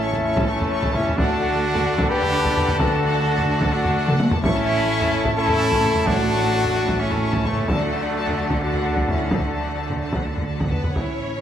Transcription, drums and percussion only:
0.13 taiko low
0.36 taiko
0.61 taiko low
0.83 taiko
0.95 taiko low
1.08 taiko low
1.19 taiko
1.76 taiko low
1.99 taiko
2.22 taiko low
2.45 taiko
2.57 taiko low
2.69 taiko low
2.79 taiko
3.38 taiko low
3.61 taiko
3.85 taiko low
4.08 taiko mid
4.20 taiko high
4.31 taiko low
4.44 taiko
5.01 taiko low
5.25 taiko
5.48 taiko low
5.72 taiko
5.83 taiko low
5.96 taiko low
6.07 taiko
6.65 taiko low
6.88 taiko
7.11 taiko low
7.34 taiko
7.46 taiko low
7.57 taiko low
7.68 taiko
8.27 taiko low
8.50 taiko
8.74 taiko low
8.96 taiko
9.08 taiko low
9.19 taiko low
9.31 taiko
9.90 taiko low
10.13 taiko
10.37 taiko low
10.60 taiko
10.72 taiko low
10.84 taiko low
10.96 taiko

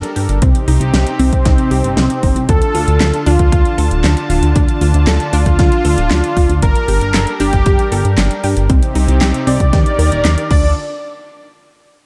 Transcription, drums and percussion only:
0.03 closed hi-hat
0.16 open hi-hat
0.29 closed hi-hat
0.42 kick, closed hi-hat
0.55 closed hi-hat
0.68 open hi-hat
0.81 closed hi-hat
0.94 snare, closed hi-hat
1.07 closed hi-hat
1.19 open hi-hat
1.33 kick, closed hi-hat
1.45 kick, snare, closed hi-hat
1.58 closed hi-hat
1.71 open hi-hat
1.84 closed hi-hat
1.97 snare, closed hi-hat
2.10 closed hi-hat
2.23 kick, open hi-hat
2.36 closed hi-hat
2.49 kick, closed hi-hat
2.62 closed hi-hat
2.75 open hi-hat
2.88 closed hi-hat
3.01 snare, clap, closed hi-hat
3.14 closed hi-hat
3.26 open hi-hat
3.39 kick, closed hi-hat
3.52 kick, closed hi-hat
3.65 closed hi-hat
3.78 open hi-hat
3.91 closed hi-hat
4.04 snare, clap, closed hi-hat
4.17 closed hi-hat
4.30 open hi-hat
4.43 closed hi-hat
4.56 kick, closed hi-hat
4.69 closed hi-hat
4.81 open hi-hat
4.94 closed hi-hat
5.07 snare, clap, closed hi-hat
5.20 closed hi-hat
5.33 open hi-hat
5.46 kick, closed hi-hat
5.59 kick, snare, closed hi-hat
5.72 closed hi-hat
5.85 open hi-hat
5.98 closed hi-hat
6.11 snare, clap, closed hi-hat
6.24 closed hi-hat
6.37 kick, open hi-hat
6.50 closed hi-hat
6.62 kick, closed hi-hat
6.75 closed hi-hat
6.88 open hi-hat
7.01 closed hi-hat
7.14 snare, clap, closed hi-hat
7.27 closed hi-hat
7.40 open hi-hat
7.53 kick, closed hi-hat
7.66 kick, closed hi-hat
7.79 closed hi-hat
7.92 open hi-hat
8.05 closed hi-hat
8.18 snare, clap, closed hi-hat
8.31 closed hi-hat
8.44 open hi-hat
8.57 closed hi-hat
8.70 kick, closed hi-hat
8.83 closed hi-hat
8.95 open hi-hat
9.08 closed hi-hat
9.21 snare, clap, closed hi-hat
9.34 closed hi-hat
9.47 open hi-hat
9.60 kick, closed hi-hat
9.73 kick, snare, closed hi-hat
9.86 closed hi-hat
9.99 open hi-hat
10.12 closed hi-hat
10.25 snare, clap, closed hi-hat
10.38 closed hi-hat
10.51 kick, crash

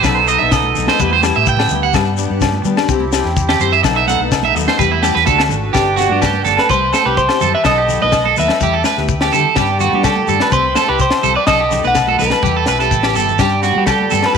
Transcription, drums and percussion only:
0.03 kick, snare, low agogo, shekere
0.28 shekere
0.51 kick, snare, low agogo, shekere
0.63 high conga
0.75 low conga, shekere
0.87 snare, high conga, low agogo
1.00 kick, shekere
1.10 high conga
1.23 snare, low agogo, shekere
1.46 kick, shekere
1.57 snare, low conga, low agogo
1.68 low conga, shekere
1.94 kick, snare, low agogo, shekere
2.17 shekere
2.41 kick, snare, low agogo, shekere
2.53 high conga
2.63 low conga, shekere
2.77 snare, high conga, low agogo
2.89 kick, shekere
3.00 high conga
3.13 snare, low agogo, shekere
3.25 snare
3.37 kick, shekere
3.49 snare, low conga, low agogo
3.59 low conga, shekere
3.84 kick, snare, low agogo, shekere
4.07 snare, high conga, shekere
4.32 kick, snare, low agogo, shekere
4.43 high conga
4.55 low conga, shekere
4.67 snare, high conga, low agogo
4.79 kick, shekere
4.92 high conga
5.03 snare, low agogo, shekere
5.16 snare
5.26 kick, high conga, shekere
5.39 snare, low agogo
5.49 low conga, shekere
5.74 kick, snare, low agogo, shekere
5.97 snare, low conga, shekere
6.09 high conga
6.22 kick, snare, low agogo, shekere
6.33 high conga
6.45 snare, low conga, shekere
6.57 snare, high conga, low agogo
6.70 kick, shekere
6.93 snare, high conga, low agogo, shekere
7.17 kick, shekere
7.29 snare, low agogo
7.41 low conga, shekere
7.64 kick, snare, low agogo, shekere
7.88 low conga, shekere
8.02 high conga
8.12 kick, snare, low agogo, shekere
8.26 high conga
8.37 low conga, shekere
8.48 snare, high conga, low agogo
8.61 kick, shekere
8.84 snare, high conga, low agogo, shekere
8.97 snare
9.08 kick, shekere
9.21 snare, low agogo
9.33 low conga, shekere
9.56 kick, snare, low agogo, shekere
9.80 low conga, shekere
9.93 high conga
10.03 kick, snare, low agogo, shekere
10.16 high conga
10.28 low conga, shekere
10.40 snare, high conga, low agogo
10.52 kick, shekere
10.75 snare, high conga, low agogo, shekere
10.99 kick, shekere
11.11 snare, low agogo
11.24 low conga, shekere
11.47 kick, snare, low agogo, shekere
11.71 snare, low conga, shekere
11.84 high conga, shekere
11.95 kick, snare, low agogo, shekere
12.07 high conga
12.19 snare, low conga, shekere
12.30 snare, high conga, low agogo, shekere
12.43 kick, shekere
12.66 snare, high conga, low agogo, shekere
12.79 snare, shekere
12.91 kick, high conga, shekere
13.03 snare, high conga, low agogo, shekere
13.15 low conga, shekere
13.28 low conga, shekere
13.39 kick, snare, low agogo, shekere
13.63 snare, shekere
13.75 high conga
13.86 kick, snare, low agogo, shekere
14.01 high conga
14.11 snare, low conga, shekere
14.23 snare, high conga, low agogo
14.35 kick

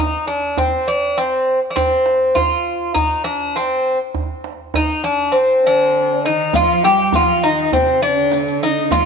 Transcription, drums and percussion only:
0.14 darbuka ka
0.28 darbuka ka
0.43 darbuka ka
0.57 darbuka dum
1.03 darbuka ka
1.18 darbuka tek
1.77 darbuka dum
2.06 darbuka tek
2.36 darbuka dum
2.51 darbuka ka
2.67 darbuka ka
2.81 darbuka ka
2.96 darbuka dum
3.41 darbuka ka
3.56 darbuka tek
4.00 darbuka ka
4.14 darbuka dum
4.44 darbuka tek
4.74 darbuka dum
5.19 darbuka ka
6.53 riq, darbuka dum
6.84 riq, darbuka tek
7.12 riq, darbuka dum
7.28 darbuka ka
7.44 riq
7.58 riq
7.72 riq, darbuka dum
7.87 riq, darbuka ka
8.16 riq, darbuka ka
8.32 riq, darbuka tek
8.46 riq, darbuka ka
8.78 riq
8.91 riq, darbuka dum

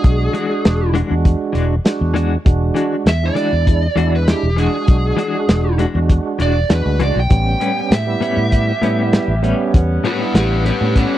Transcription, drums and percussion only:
0.04 kick, closed hi-hat
0.34 closed hi-hat
0.65 snare, closed hi-hat
0.95 closed hi-hat
1.25 kick, closed hi-hat
1.55 closed hi-hat
1.85 snare, closed hi-hat
2.16 closed hi-hat
2.46 kick, closed hi-hat
2.76 closed hi-hat
3.06 snare, closed hi-hat
3.36 closed hi-hat
3.67 kick, closed hi-hat
3.97 closed hi-hat
4.28 snare, closed hi-hat
4.58 closed hi-hat
4.87 kick, closed hi-hat
5.18 closed hi-hat
5.49 snare, closed hi-hat
5.79 closed hi-hat
6.10 kick, closed hi-hat
6.40 closed hi-hat
6.70 snare, closed hi-hat
7.00 closed hi-hat
7.30 kick, closed hi-hat
7.61 closed hi-hat
7.92 snare, closed hi-hat
8.22 closed hi-hat
8.52 kick, closed hi-hat
8.83 closed hi-hat
9.13 snare, closed hi-hat
9.44 closed hi-hat
9.74 kick, closed hi-hat
10.05 closed hi-hat
10.35 snare, closed hi-hat
10.66 closed hi-hat
10.95 kick, closed hi-hat

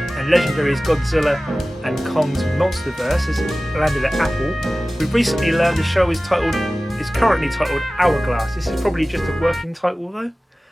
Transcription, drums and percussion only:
0.08 ride
0.34 snare
0.47 hi-hat pedal, ride
0.85 hi-hat pedal, ride
1.22 ride
1.60 ride
1.97 hi-hat pedal, ride
2.22 ride
2.35 ride
2.72 hi-hat pedal, ride
2.97 snare, ride
3.11 hi-hat pedal, ride
3.36 ride
3.49 snare, ride
3.74 kick
3.87 hi-hat pedal, ride
4.12 snare, ride
4.25 ride
4.63 ride
4.87 snare
5.00 hi-hat pedal, ride
5.38 hi-hat pedal, ride
5.51 snare
5.63 snare
5.76 ride
6.01 kick
6.14 hi-hat pedal, ride
6.39 kick
6.53 ride
6.90 open hi-hat
7.14 kick, ride
7.65 closed hi-hat
8.02 open hi-hat
8.39 closed hi-hat
8.65 kick, open hi-hat
8.77 closed hi-hat
9.03 open hi-hat
9.15 open hi-hat
9.53 closed hi-hat

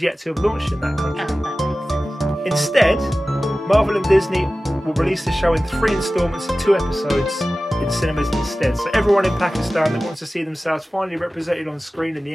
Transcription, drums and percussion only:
0.37 kick, closed hi-hat
0.67 kick, closed hi-hat
0.98 closed hi-hat
1.29 closed hi-hat
1.59 closed hi-hat
1.90 closed hi-hat
2.21 closed hi-hat
2.51 closed hi-hat
2.82 kick, closed hi-hat
3.12 kick, closed hi-hat
3.43 closed hi-hat
3.73 kick, closed hi-hat
4.04 closed hi-hat
4.35 closed hi-hat
4.65 closed hi-hat
4.96 kick, closed hi-hat
5.27 kick, closed hi-hat
5.57 kick, closed hi-hat
5.88 snare, closed hi-hat
6.18 closed hi-hat
6.49 closed hi-hat
6.80 closed hi-hat
7.10 snare, closed hi-hat
7.41 closed hi-hat
7.72 kick, closed hi-hat
8.02 kick, closed hi-hat
8.33 snare, closed hi-hat
8.63 kick, closed hi-hat
8.94 snare, closed hi-hat
9.09 snare
9.24 snare, closed hi-hat
9.40 snare
9.55 snare, closed hi-hat
9.70 snare
9.86 snare, closed hi-hat
10.01 snare

